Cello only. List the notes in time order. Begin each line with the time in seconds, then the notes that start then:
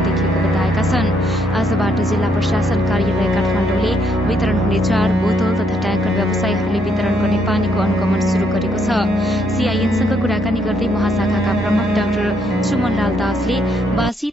Already playing: E3
2.21 E3
2.72 F#3
4.21 E3
4.71 F#3
5.68 F#3
6.67 G#3
7.64 F#3
8.61 G#3
9.59 A3
10.55 G#3
12.50 F#3
13.22 F#3
13.93 E3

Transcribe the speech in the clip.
देखिएको बताएका छन्। आजबाट जिल्ला प्रशासन कार्यालय काठमाण्डुले वितरण हुने जार बोतल तथा ट्याङ्कर व्यवसायीहरूले वितरण गर्ने पानीको अनुगमन शुरू गरेको छ। सीआईएनसँग कुराकानी गर्दै महाशाखाका प्रमुख डाक्टर चुमनलाल दासले बासी